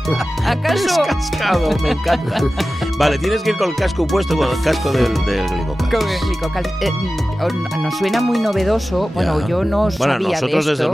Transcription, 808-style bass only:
0.05 0.23 B2 loud
0.21 0.37 G#1 loud
0.38 0.79 G#2 loud
1.12 1.32 G#1 loud
1.54 1.74 G#1 loud
1.75 2.16 C#2 loud
2.39 2.62 C#2 loud
2.60 2.73 C#3 loud
2.72 2.81 C#2 loud
2.82 3.33 C#2 loud
3.78 4.49 C#2 loud
4.52 4.86 C#2 loud
4.84 4.94 G#2 loud
4.94 5.15 C#2 loud
5.16 5.77 G#1 loud
5.80 6.02 G#1 loud
6.01 6.13 G#2 loud
6.12 6.22 G#1 loud
6.22 6.87 G#1 loud
6.86 7.04 B2 loud
7.02 7.18 G#1 loud
7.19 7.69 G#2 loud
8.56 8.97 C#2 loud
9.20 9.43 C#2 loud
9.41 9.54 C#3 medium
9.53 9.62 C#2 loud
9.63 9.97 C#2 loud

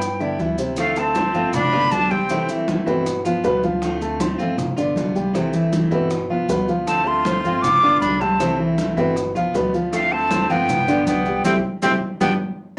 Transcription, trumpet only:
0.80 0.99 A3 medium
0.98 1.54 C4 medium
1.55 1.92 D4 loud
1.92 2.13 D4 medium
2.11 2.49 C4 medium
6.88 7.07 C4 medium
7.06 7.62 F4 medium
7.62 8.01 F4 loud
8.01 8.22 D4 medium
8.21 8.59 C4 medium
9.92 10.14 A3 medium
10.13 10.53 C4 medium
10.51 11.06 B3 medium
11.07 11.42 B3 medium
11.45 11.54 C4 medium
11.82 11.92 C4 loud
12.21 12.30 B3 medium

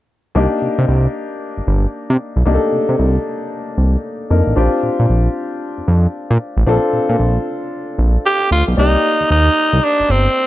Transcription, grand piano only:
0.35 2.42 A#3 medium
0.35 2.42 D4 medium
0.35 2.43 D#4 medium
0.35 2.43 G4 medium
2.45 4.26 A#3 medium
2.45 4.27 D4 medium
2.45 4.27 D#4 medium
2.45 2.55 G4 medium
2.54 4.31 A4 medium
4.30 4.57 A#3 medium
4.30 4.55 D4 soft
4.30 4.57 D#4 soft
4.30 4.57 A#4 medium
4.56 6.63 C4 medium
4.56 6.63 D4 medium
4.56 6.63 F4 medium
4.56 6.64 G4 medium
6.66 8.73 C4 medium
6.66 8.74 D4 medium
6.66 8.74 F4 medium
6.66 8.75 A4 medium
8.77 10.47 A#3 medium
8.77 10.47 D#4 medium
8.77 10.47 G4 medium
8.77 10.47 D5 medium

